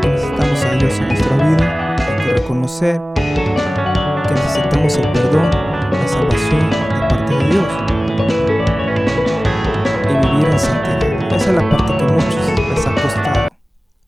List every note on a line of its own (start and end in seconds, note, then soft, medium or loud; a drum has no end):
0.00 0.28 C#2 medium
0.00 0.81 C#3 medium
0.00 0.62 E4 medium
0.00 0.23 B4 medium
0.00 kick loud
0.00 floor tom medium
0.23 1.21 B3 medium
0.23 0.33 G#4 medium
0.32 0.40 C#2 medium
0.32 0.53 B4 medium
0.42 1.58 G#4 medium
0.42 kick loud
0.42 snare medium
0.51 0.60 C#3 medium
0.51 0.62 D5 medium
0.61 0.72 C#4 medium
0.61 0.82 C#5 medium
0.61 floor tom medium
0.61 mid tom medium
0.71 0.88 B1 medium
0.71 1.40 E4 soft
0.80 1.58 G#2 medium
0.80 0.91 B4 medium
0.80 kick loud
0.80 floor tom medium
0.91 1.11 C#5 medium
0.91 floor tom medium
1.00 1.17 C#2 medium
1.00 1.59 E3 medium
1.10 1.21 G#4 medium
1.10 floor tom medium
1.20 1.39 C#2 loud
1.20 1.58 B3 medium
1.20 1.39 B4 medium
1.20 kick loud
1.20 snare medium
1.20 floor tom medium
1.30 floor tom medium
1.39 1.56 B1 loud
1.39 1.58 E4 medium
1.39 1.49 E5 medium
1.39 floor tom medium
1.39 mid tom medium
1.49 1.69 D5 medium
1.59 1.84 E2 loud
1.59 3.37 E3 medium
1.59 2.37 B3 medium
1.59 1.78 D4 medium
1.59 1.99 G#4 medium
1.59 kick loud
1.59 floor tom medium
1.69 1.79 E5 medium
1.79 2.36 D4 medium
1.79 1.98 F#5 medium
1.88 1.97 E3 medium
1.98 2.19 G#4 medium
1.98 2.09 E5 medium
1.98 kick loud
1.98 snare medium
2.08 2.17 G#2 medium
2.08 2.28 C#5 medium
2.08 floor tom medium
2.18 2.37 G#4 medium
2.18 floor tom medium
2.18 mid tom medium
2.28 2.37 G#2 medium
2.28 2.38 B4 medium
2.37 kick loud
2.37 crash medium
3.16 3.33 D2 medium
3.16 4.72 D3 medium
3.16 3.36 G#4 loud
3.16 kick loud
3.16 floor tom medium
3.16 crash loud
3.36 3.96 F#3 medium
3.36 3.56 A4 medium
3.36 kick medium
3.36 mid tom medium
3.46 3.66 D2 medium
3.46 floor tom loud
3.56 4.16 D4 medium
3.56 3.67 D5 medium
3.56 snare medium
3.66 3.74 F#2 medium
3.66 3.86 C#5 medium
3.76 4.36 C#4 medium
3.76 floor tom medium
3.86 4.02 F#2 medium
3.86 3.95 F#5 medium
3.95 4.54 F#3 medium
3.95 4.15 D5 medium
3.95 kick loud
3.95 floor tom medium
3.95 mid tom medium
4.05 4.14 D3 medium
4.15 4.73 D4 medium
4.15 4.25 C#5 medium
4.25 4.42 A1 medium
4.25 4.45 D5 medium
4.25 floor tom medium
4.36 4.78 C#4 medium
4.36 snare medium
4.44 4.61 D2 medium
4.44 4.54 E5 medium
4.44 mid tom medium
4.55 4.72 F#3 medium
4.55 4.74 D5 medium
4.64 4.73 C#2 medium
4.64 mid tom medium
4.74 4.91 A1 loud
4.74 6.29 D3 medium
4.74 4.84 B4 loud
4.74 kick loud
4.74 floor tom medium
4.84 5.04 A4 medium
4.94 5.51 F#3 medium
4.94 mid tom medium
5.03 5.12 D2 loud
5.03 5.13 D5 medium
5.03 floor tom medium
5.14 5.72 D4 medium
5.14 5.34 B4 medium
5.14 snare medium
5.24 5.32 F#2 loud
5.33 5.93 C#4 medium
5.33 5.43 A4 medium
5.33 floor tom medium
5.44 5.60 D2 medium
5.44 5.63 D5 medium
5.52 6.11 F#3 medium
5.52 kick loud
5.52 floor tom medium
5.52 mid tom medium
5.63 5.71 A1 medium
5.63 5.72 C#5 medium
5.72 5.89 D2 medium
5.72 6.29 D4 medium
5.72 5.92 B4 medium
5.82 floor tom medium
5.92 6.00 F#2 loud
5.92 6.33 C#4 medium
5.92 6.02 C#5 medium
5.92 snare medium
6.02 6.21 B4 medium
6.02 mid tom medium
6.12 6.28 B1 loud
6.12 6.29 F#3 medium
6.22 6.31 A4 medium
6.22 mid tom medium
6.31 6.48 A1 loud
6.31 7.89 A2 medium
6.31 6.51 E3 medium
6.31 6.90 C#4 medium
6.31 6.71 E4 medium
6.31 6.52 G#4 loud
6.31 7.92 G#4 medium
6.31 kick loud
6.31 floor tom medium
6.31 crash medium
6.51 7.10 E3 medium
6.51 6.71 A4 medium
6.51 kick medium
6.51 mid tom medium
6.61 6.81 A1 medium
6.61 floor tom medium
6.71 7.30 E4 medium
6.71 6.81 D5 medium
6.71 snare medium
6.81 6.89 C#2 medium
6.81 7.01 C#5 medium
6.90 7.30 C#4 medium
6.90 floor tom medium
7.01 7.17 C#2 medium
7.01 7.12 E5 medium
7.10 7.69 E3 medium
7.10 7.30 C#5 medium
7.10 kick loud
7.10 floor tom medium
7.10 mid tom medium
7.20 7.28 A2 medium
7.30 7.40 C#4 medium
7.30 7.40 B4 medium
7.40 7.56 E2 medium
7.40 7.89 E4 medium
7.40 7.61 C#5 medium
7.40 floor tom medium
7.51 8.48 C#4 medium
7.51 snare medium
7.59 7.76 A1 medium
7.59 7.70 D5 medium
7.59 mid tom medium
7.70 8.09 E3 medium
7.70 7.90 C#5 medium
7.79 7.87 G#1 medium
7.79 mid tom medium
7.88 8.05 E2 loud
7.88 9.44 A2 medium
7.88 8.00 A4 loud
7.88 kick loud
7.88 floor tom medium
8.00 8.19 G#4 medium
8.08 8.67 E3 medium
8.08 mid tom medium
8.18 8.26 A1 loud
8.18 8.29 C#5 medium
8.18 floor tom medium
8.29 8.87 E4 medium
8.29 8.48 B4 medium
8.29 snare medium
8.38 8.46 C#2 medium
8.47 8.87 C#4 medium
8.47 8.58 A4 medium
8.47 floor tom medium
8.58 8.74 A1 medium
8.58 8.78 D5 medium
8.67 9.25 E3 medium
8.67 kick loud
8.67 floor tom medium
8.67 mid tom medium
8.77 8.85 E2 medium
8.77 8.89 C#5 medium
8.87 9.03 A1 medium
8.87 8.96 C#4 medium
8.87 9.08 B4 medium
8.96 9.45 E4 medium
8.96 floor tom medium
9.06 9.24 B1 medium
9.06 9.45 C#4 medium
9.06 9.17 C#5 medium
9.06 snare medium
9.15 9.37 B4 medium
9.15 mid tom medium
9.25 9.44 A1 medium
9.25 9.45 E3 medium
9.25 snare medium
9.37 9.47 A4 medium
9.44 9.62 A1 medium
9.44 10.99 A2 medium
9.44 9.64 F#3 medium
9.44 10.06 A3 medium
9.44 9.85 E4 medium
9.44 11.00 G#4 medium
9.44 9.66 G#4 medium
9.44 kick loud
9.44 floor tom medium
9.44 crash loud
9.64 10.23 F#3 medium
9.64 9.85 A4 medium
9.64 kick medium
9.64 mid tom medium
9.74 9.94 A1 medium
9.74 floor tom loud
9.85 10.44 E4 medium
9.85 9.96 C#5 medium
9.85 snare medium
9.94 10.02 B1 medium
9.94 10.14 B4 medium
10.04 10.63 A3 medium
10.04 floor tom medium
10.14 10.30 A1 medium
10.14 10.23 E5 medium
10.23 10.83 F#3 medium
10.23 10.43 C#5 medium
10.23 kick loud
10.23 floor tom medium
10.23 mid tom medium
10.33 10.42 A2 medium
10.44 11.24 E4 medium
10.44 10.53 B4 medium
10.52 10.69 C#2 medium
10.52 10.73 C#5 medium
10.52 floor tom medium
10.63 11.60 A3 medium
10.63 snare medium
10.72 10.89 A1 medium
10.72 10.82 D5 medium
10.72 mid tom medium
10.82 11.21 F#3 medium
10.82 11.02 C#5 medium
10.91 11.01 E1 medium
10.91 mid tom medium
11.01 11.18 C#2 loud
11.01 12.55 A2 medium
11.01 11.12 A4 loud
11.01 kick loud
11.01 floor tom medium
11.12 11.31 G#4 medium
11.20 11.78 F#3 medium
11.20 mid tom medium
11.30 11.40 A1 loud
11.30 11.41 C#5 medium
11.30 floor tom loud
11.41 11.99 E4 medium
11.41 11.61 B4 medium
11.41 snare medium
11.51 11.59 A1 loud
11.59 12.18 A3 medium
11.59 11.70 A4 medium
11.59 floor tom medium
11.70 11.87 A1 medium
11.70 11.89 D5 medium
11.79 12.36 F#3 medium
11.79 kick loud
11.79 floor tom medium
11.79 mid tom medium
11.89 11.98 C#2 medium
11.89 12.00 C#5 medium
12.00 12.16 A1 medium
12.00 13.01 E4 medium
12.00 12.19 B4 medium
12.08 floor tom medium
12.18 12.27 B1 medium
12.18 12.76 A3 medium
12.18 12.29 C#5 medium
12.18 snare medium
12.28 12.48 B4 medium
12.28 mid tom medium
12.37 12.55 F#1 medium
12.37 12.57 F#3 medium
12.48 12.58 A4 medium
12.48 mid tom medium
12.57 12.74 E1 loud
12.57 13.48 E3 medium
12.57 12.77 G#4 loud
12.57 kick loud
12.57 floor tom medium
12.57 crash loud
12.76 13.35 A3 medium
12.76 12.96 A4 medium
12.76 kick medium
12.76 mid tom medium
12.86 13.07 E1 medium
12.86 floor tom medium
12.97 13.48 F#4 medium
12.97 13.06 D5 medium
12.97 snare medium
13.06 13.15 G#1 medium
13.06 13.25 C#5 medium
13.16 13.48 D4 medium
13.16 floor tom medium
13.25 13.42 A1 medium
13.25 13.35 F#5 medium
13.35 13.48 A3 medium
13.35 13.48 D5 medium
13.35 kick loud
13.35 floor tom medium
13.35 mid tom medium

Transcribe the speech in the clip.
que necesitamos a Dios en nuestra vida. Hay que reconocer que necesitamos el perdón, la salvación de parte de Dios y vivir en santidad. Esa es la parte que a muchos les ha costado.